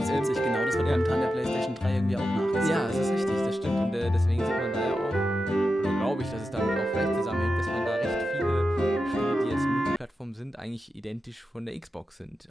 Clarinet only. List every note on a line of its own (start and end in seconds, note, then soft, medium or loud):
0.18 0.35 G4 medium
0.36 0.56 C5 medium
0.55 0.75 A#4 medium
0.74 1.65 A4 medium
2.37 2.54 G4 medium
2.55 2.72 B4 medium
2.74 2.82 A4 medium
2.94 3.81 G4 medium
4.40 4.51 A4 medium
4.50 4.60 A#4 medium
4.59 4.75 C5 medium
4.75 4.87 C5 medium
4.86 4.94 G4 medium
4.95 5.11 A4 medium
5.12 5.46 B4 medium
5.50 5.87 G4 medium
5.85 6.06 F4 medium
6.05 6.22 E4 medium
6.59 6.69 A4 medium
6.68 6.75 A#4 medium
6.76 6.92 C5 medium
6.95 7.07 C5 medium
7.06 7.13 G4 medium
7.14 7.22 G4 medium
7.32 7.82 F4 medium
7.85 8.07 D5 medium
8.05 8.43 C5 medium
8.42 8.79 G#4 medium
8.78 8.98 G4 medium
8.96 9.18 F4 medium
9.16 9.35 G#4 medium
9.34 9.44 G4 medium
9.45 9.53 G4 medium
9.51 9.96 F4 medium